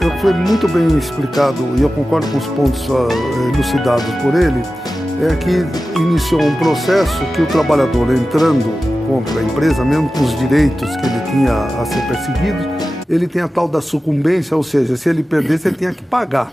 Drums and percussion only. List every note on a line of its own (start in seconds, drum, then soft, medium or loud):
0.02 kick loud
0.02 closed hi-hat medium
0.46 snare loud
0.46 closed hi-hat medium
0.68 closed hi-hat medium
0.89 kick loud
0.89 closed hi-hat medium
1.12 closed hi-hat medium
1.33 snare loud
1.33 closed hi-hat medium
1.56 closed hi-hat medium
1.77 kick loud
1.77 closed hi-hat medium
2.22 snare loud
2.22 closed hi-hat medium
2.44 closed hi-hat medium
2.66 kick loud
2.66 closed hi-hat medium
2.88 closed hi-hat medium
3.10 snare loud
3.10 closed hi-hat medium
3.32 closed hi-hat medium
3.54 kick loud
3.54 closed hi-hat medium
3.97 snare loud
3.97 closed hi-hat medium
4.19 closed hi-hat medium
4.41 kick loud
4.41 closed hi-hat medium
4.64 closed hi-hat medium
4.85 snare loud
4.85 closed hi-hat medium
5.08 closed hi-hat medium
5.30 kick loud
5.30 closed hi-hat medium
5.74 snare loud
5.74 closed hi-hat medium
5.96 closed hi-hat medium
6.17 kick loud
6.17 snare medium
6.40 snare medium
6.62 snare medium
6.73 snare medium
6.84 snare medium
6.95 snare medium
7.05 kick loud
7.05 crash medium
7.50 snare loud
7.50 closed hi-hat medium
7.72 closed hi-hat medium
7.94 kick loud
7.94 closed hi-hat medium
8.16 closed hi-hat medium
8.38 snare loud
8.38 closed hi-hat medium
8.60 closed hi-hat medium
8.82 kick loud
8.82 closed hi-hat medium
9.27 snare loud
9.27 closed hi-hat medium
9.48 closed hi-hat medium
9.70 kick loud
9.70 closed hi-hat medium
9.92 closed hi-hat medium
10.15 snare loud
10.15 closed hi-hat medium
10.37 closed hi-hat medium
10.59 kick loud
10.59 closed hi-hat medium
11.03 snare loud
11.03 closed hi-hat medium
11.25 closed hi-hat medium
11.47 kick loud
11.47 closed hi-hat medium
11.69 closed hi-hat medium
11.91 snare loud
11.91 closed hi-hat medium
12.13 closed hi-hat medium
12.35 kick loud
12.35 closed hi-hat medium
12.80 snare loud
12.80 closed hi-hat medium
13.01 closed hi-hat medium